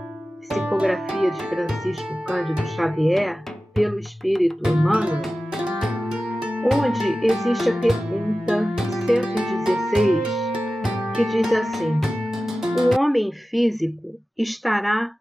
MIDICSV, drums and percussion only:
0, 0, Header, 1, 4, 480
1, 0, Start_track
1, 0, Tempo, 590551
1, 415, Time_signature, 7, 3, 24, 8
1, 10536, End_track
2, 0, Start_track
2, 0, Title_t, "Darbuka"
2, 416, Note_on_c, 9, 64, 70
2, 497, Note_off_c, 9, 64, 0
2, 655, Note_on_c, 9, 62, 22
2, 736, Note_off_c, 9, 62, 0
2, 900, Note_on_c, 9, 63, 62
2, 981, Note_off_c, 9, 63, 0
2, 1137, Note_on_c, 9, 63, 59
2, 1218, Note_off_c, 9, 63, 0
2, 1376, Note_on_c, 9, 64, 70
2, 1458, Note_off_c, 9, 64, 0
2, 2098, Note_on_c, 9, 64, 73
2, 2179, Note_off_c, 9, 64, 0
2, 2339, Note_on_c, 9, 62, 24
2, 2421, Note_off_c, 9, 62, 0
2, 2578, Note_on_c, 9, 63, 60
2, 2659, Note_off_c, 9, 63, 0
2, 2819, Note_on_c, 9, 63, 62
2, 2900, Note_off_c, 9, 63, 0
2, 3055, Note_on_c, 9, 64, 75
2, 3137, Note_off_c, 9, 64, 0
2, 3295, Note_on_c, 9, 63, 48
2, 3377, Note_off_c, 9, 63, 0
2, 3421, Note_on_c, 9, 62, 57
2, 3502, Note_off_c, 9, 62, 0
2, 3539, Note_on_c, 9, 63, 70
2, 3621, Note_off_c, 9, 63, 0
2, 3661, Note_on_c, 9, 62, 70
2, 3742, Note_off_c, 9, 62, 0
2, 3778, Note_on_c, 9, 64, 84
2, 3859, Note_off_c, 9, 64, 0
2, 4259, Note_on_c, 9, 63, 62
2, 4340, Note_off_c, 9, 63, 0
2, 4500, Note_on_c, 9, 63, 68
2, 4581, Note_off_c, 9, 63, 0
2, 4735, Note_on_c, 9, 64, 82
2, 4816, Note_off_c, 9, 64, 0
2, 5454, Note_on_c, 9, 64, 92
2, 5535, Note_off_c, 9, 64, 0
2, 5934, Note_on_c, 9, 63, 67
2, 6016, Note_off_c, 9, 63, 0
2, 6177, Note_on_c, 9, 63, 75
2, 6258, Note_off_c, 9, 63, 0
2, 6416, Note_on_c, 9, 64, 86
2, 6498, Note_off_c, 9, 64, 0
2, 7137, Note_on_c, 9, 64, 98
2, 7218, Note_off_c, 9, 64, 0
2, 7618, Note_on_c, 9, 63, 62
2, 7699, Note_off_c, 9, 63, 0
2, 7858, Note_on_c, 9, 63, 67
2, 7939, Note_off_c, 9, 63, 0
2, 8101, Note_on_c, 9, 64, 86
2, 8182, Note_off_c, 9, 64, 0
2, 8818, Note_on_c, 9, 64, 85
2, 8899, Note_off_c, 9, 64, 0
2, 9064, Note_on_c, 9, 62, 23
2, 9145, Note_off_c, 9, 62, 0
2, 9303, Note_on_c, 9, 63, 60
2, 9384, Note_off_c, 9, 63, 0
2, 9541, Note_on_c, 9, 63, 60
2, 9622, Note_off_c, 9, 63, 0
2, 9781, Note_on_c, 9, 64, 78
2, 9863, Note_off_c, 9, 64, 0
2, 10501, Note_on_c, 9, 64, 84
2, 10536, Note_off_c, 9, 64, 0
2, 10536, End_track
3, 0, Start_track
3, 0, Title_t, "Frame drum"
3, 412, Note_on_c, 9, 64, 78
3, 494, Note_off_c, 9, 64, 0
3, 894, Note_on_c, 9, 64, 62
3, 976, Note_off_c, 9, 64, 0
3, 1135, Note_on_c, 9, 64, 62
3, 1217, Note_off_c, 9, 64, 0
3, 1375, Note_on_c, 9, 64, 75
3, 1456, Note_off_c, 9, 64, 0
3, 2097, Note_on_c, 9, 64, 80
3, 2179, Note_off_c, 9, 64, 0
3, 2573, Note_on_c, 9, 64, 68
3, 2654, Note_off_c, 9, 64, 0
3, 2817, Note_on_c, 9, 64, 64
3, 2898, Note_off_c, 9, 64, 0
3, 3056, Note_on_c, 9, 64, 74
3, 3138, Note_off_c, 9, 64, 0
3, 3778, Note_on_c, 9, 64, 85
3, 3859, Note_off_c, 9, 64, 0
3, 4257, Note_on_c, 9, 64, 64
3, 4339, Note_off_c, 9, 64, 0
3, 4495, Note_on_c, 9, 64, 64
3, 4576, Note_off_c, 9, 64, 0
3, 4734, Note_on_c, 9, 64, 81
3, 4815, Note_off_c, 9, 64, 0
3, 5453, Note_on_c, 9, 64, 85
3, 5534, Note_off_c, 9, 64, 0
3, 5933, Note_on_c, 9, 64, 64
3, 6015, Note_off_c, 9, 64, 0
3, 6175, Note_on_c, 9, 64, 61
3, 6256, Note_off_c, 9, 64, 0
3, 6416, Note_on_c, 9, 64, 85
3, 6498, Note_off_c, 9, 64, 0
3, 7135, Note_on_c, 9, 64, 79
3, 7216, Note_off_c, 9, 64, 0
3, 7616, Note_on_c, 9, 64, 63
3, 7697, Note_off_c, 9, 64, 0
3, 7856, Note_on_c, 9, 64, 63
3, 7938, Note_off_c, 9, 64, 0
3, 8091, Note_on_c, 9, 64, 85
3, 8172, Note_off_c, 9, 64, 0
3, 8811, Note_on_c, 9, 64, 77
3, 8893, Note_off_c, 9, 64, 0
3, 9295, Note_on_c, 9, 64, 64
3, 9376, Note_off_c, 9, 64, 0
3, 9536, Note_on_c, 9, 64, 65
3, 9617, Note_off_c, 9, 64, 0
3, 9775, Note_on_c, 9, 64, 85
3, 9856, Note_off_c, 9, 64, 0
3, 10496, Note_on_c, 9, 64, 90
3, 10536, Note_off_c, 9, 64, 0
3, 10536, End_track
4, 0, Start_track
4, 0, Title_t, "Riq"
4, 3782, Note_on_c, 9, 54, 57
4, 3863, Note_off_c, 9, 54, 0
4, 4259, Note_on_c, 9, 54, 48
4, 4341, Note_off_c, 9, 54, 0
4, 4499, Note_on_c, 9, 54, 48
4, 4580, Note_off_c, 9, 54, 0
4, 4741, Note_on_c, 9, 54, 65
4, 4823, Note_off_c, 9, 54, 0
4, 5464, Note_on_c, 9, 54, 55
4, 5545, Note_off_c, 9, 54, 0
4, 5944, Note_on_c, 9, 54, 48
4, 6026, Note_off_c, 9, 54, 0
4, 6181, Note_on_c, 9, 54, 46
4, 6263, Note_off_c, 9, 54, 0
4, 6420, Note_on_c, 9, 54, 59
4, 6501, Note_off_c, 9, 54, 0
4, 7138, Note_on_c, 9, 54, 61
4, 7220, Note_off_c, 9, 54, 0
4, 7617, Note_on_c, 9, 54, 49
4, 7698, Note_off_c, 9, 54, 0
4, 7858, Note_on_c, 9, 54, 46
4, 7940, Note_off_c, 9, 54, 0
4, 8100, Note_on_c, 9, 54, 63
4, 8181, Note_off_c, 9, 54, 0
4, 8821, Note_on_c, 9, 54, 66
4, 8902, Note_off_c, 9, 54, 0
4, 9066, Note_on_c, 9, 54, 15
4, 9147, Note_off_c, 9, 54, 0
4, 9303, Note_on_c, 9, 54, 48
4, 9384, Note_off_c, 9, 54, 0
4, 9545, Note_on_c, 9, 54, 47
4, 9626, Note_off_c, 9, 54, 0
4, 9783, Note_on_c, 9, 54, 61
4, 9864, Note_off_c, 9, 54, 0
4, 10025, Note_on_c, 9, 54, 55
4, 10106, Note_off_c, 9, 54, 0
4, 10147, Note_on_c, 9, 54, 62
4, 10228, Note_off_c, 9, 54, 0
4, 10262, Note_on_c, 9, 54, 64
4, 10344, Note_off_c, 9, 54, 0
4, 10384, Note_on_c, 9, 54, 83
4, 10465, Note_off_c, 9, 54, 0
4, 10503, Note_on_c, 9, 54, 58
4, 10536, Note_off_c, 9, 54, 0
4, 10536, End_track
0, 0, End_of_file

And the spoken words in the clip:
psicografia de Francisco Cândido Xavier, pelo Espírito Emmanuel, onde existe a pergunta 116, que diz assim: O homem físico estará